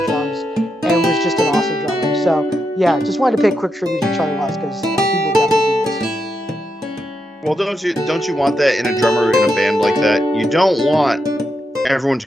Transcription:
0.07 A2 C#4 A4
0.56 A3
0.83 D#4
0.89 E4
1.04 E2 G4
1.38 C#4 A4
1.53 A3 G4
1.88 F#4
2.02 D3 D4
2.52 D4
2.86 D4
3.00 A2
3.37 D4
3.51 D4
3.86 C5
4.02 A2 G3 C#4 G4
4.49 E3
4.83 E4
4.98 E2 G4
5.35 A4
5.48 E3 A4
5.84 C#4 G4
6.01 A2 E4
6.49 E3
6.82 C#4
6.97 E2
7.46 E3
7.96 D3 F#4 A4
8.47 D4
8.85 F#4
8.97 A2
9.02 A4
9.33 C5
9.47 D4 A4
9.83 F#4
9.95 D3 D4
10.44 D4
10.79 D4
10.93 A2
11.25 D4
11.40 D4
11.75 C5

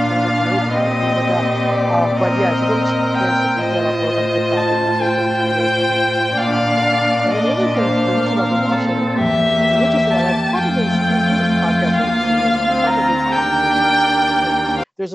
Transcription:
Already playing: A#2 D4 F4 F5
0.73 C4 G4 D#5
1.69 D5
2.17 C4 A#4 D#5
3.14 G5
3.61 A2 F4 C5 D#5
4.56 A5
5.01 C5 G5
6.37 A#2 D4 D5 F5
7.31 D#5
7.78 D4 C5 F5
8.26 A#4
8.50 C4
8.72 A4
9.19 E2 A#3 G4 E5
10.11 A5
10.54 F2 A3 F4 G5
11.94 D2 A#3 F5
12.67 C4
12.87 A#5
13.32 D#2 D4 A#4 G5
14.79 C4 C5 F5

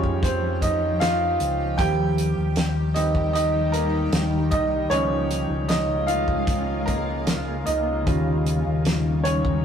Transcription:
Already playing: F2 F3 G3 G#3 C#4 D#4 F4 G4 C#5 D#5, downlifter
0.04 kick
0.23 C4 C5, kick, closed hi-hat
0.62 D#4 D#5, kick, closed hi-hat
1.00 F4 F5, snare, closed hi-hat
1.40 C#2, closed hi-hat
1.78 D#2 D#3 G3 A#3 C4 G4 G5, kick, closed hi-hat
2.18 closed hi-hat
2.37 D#2
2.56 snare, closed hi-hat
2.94 G3 A#3 C4 D#4 D#5, closed hi-hat
3.15 kick
3.33 D#4 D#5, closed hi-hat
3.72 A#3 A#4, closed hi-hat
4.12 D#2, snare, closed hi-hat
4.51 C2 D#4 D#5, kick, closed hi-hat
4.90 C#2 C#3 F3 G#3 A#3 C#4 D#4 F4 C#5, closed hi-hat
5.31 closed hi-hat
5.49 C#2
5.68 D#4 D#5, snare, closed hi-hat
6.07 F4 F5, closed hi-hat
6.28 kick
6.47 kick, closed hi-hat
6.86 A#3 A#4, kick, closed hi-hat
7.27 snare, closed hi-hat
7.66 C#2 D#4 D#5, closed hi-hat
8.06 D#2 G3 A#3 C#4 D#4 F4, kick, closed hi-hat
8.46 closed hi-hat
8.66 D#2
8.85 snare, closed hi-hat
9.24 C#4 C#5, closed hi-hat
9.45 kick

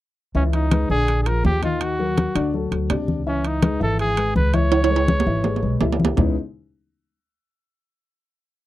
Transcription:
0.35 C#2 E3 C#4 E4 E5, high conga
0.53 D#4, high conga, high timbale
0.71 G#3 G#4 B4, high conga, high timbale
0.90 A#1 D3 D4 G#4 D5, high conga
1.08 high conga, high timbale
1.23 F3 F4 G#4 A#4, high conga, high timbale
1.27 G#4
1.44 D#2 G4, high conga, low timbale
1.62 D#3 D#4 F4 D#5, high conga, high timbale
1.81 F#4, high conga, high timbale
1.99 F#3 F#4 A#4, high conga
2.17 high conga, high timbale
2.35 D2 D3 D4 D5, high conga, high timbale
2.54 F#3 F#4 A4, high conga
2.71 D2 F#3 F#4 A4, high conga, high timbale
2.90 C#2 C3 D4 D5, high conga, high timbale, low timbale
3.08 high conga
3.26 E3 C#4 E4 E5, high conga
3.44 D#4, high conga, high timbale
3.62 G#3 G#4 B4, high conga, high timbale
3.80 G#1 E3 E4 A4 E5, high conga
3.99 G#4, high conga, high timbale
4.17 G#3 G#4 B4, high conga, high timbale
4.36 C#2 B4, high conga
4.53 E3 E4 C#5 E5, high conga, high timbale
4.72 high conga, high timbale
4.84 high timbale
4.90 G#3 G#4 B4, high conga
4.96 high timbale
5.08 high conga
5.20 low timbale
5.26 G#1 E3 E4 E5, high conga
5.44 G#3 G#4 B4, high conga, low timbale
5.56 low timbale
5.63 B1 G#3 G#4 B4, high conga
5.81 C#2 E3 E4 E5, high conga, low timbale
5.93 low timbale
6.00 high conga
6.05 low timbale
6.17 C#2 C#3 G#3 B3 C#4 D#4 E4, low conga, low timbale

